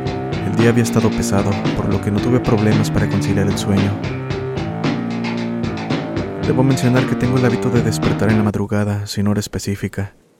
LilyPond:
<<
  \new Staff \with { instrumentName = "Clean electric guitar" } { \clef bass \time 4/4 \key g \minor \tempo 4 = 113 c8 a,8 bes,4. a,4 g,8 | a,8 c8 ees8 d4 a,4 c8~ | c8 a,8 bes,4. a,4 g,8 | ees8 f8 bes8 g4 ees4 f8 | }
  \new Staff \with { instrumentName = "Picked electric bass" } { \clef bass \time 4/4 \key g \minor c,8 a,,8 bes,,4. a,,4 g,,8 | a,,8 c,8 ees,8 d,4 a,,4 c,8~ | c,8 a,,8 bes,,4. a,,4 g,,8 | ees,8 f,8 bes,8 g,4 ees,4 f,8 | }
  \new DrumStaff \with { instrumentName = "Drums" } \drummode { \time 4/4 <hh bd>8 <hh bd>8 <hh sn>8 hh16 <hh sn>16 hh8 <hh bd>16 hh16 <hh sn>8 <hh bd>8 | <hh bd>8 hh16 hh16 <hh sn>8 <hh bd>16 <hh sn>16 hh8 <hh bd>8 <hh sn>8 <hh bd>8 | <hh bd>8 <hh bd>8 <hh sn>8 hh16 <hh sn>16 hh8 <hh bd>16 hh16 <hh sn>8 <hh bd>8 | <hh bd>8 hh16 hh16 <hh sn>8 <hh bd>16 hh16 hh8 <hh bd>8 <hh sn>8 <hh bd>8 | }
>>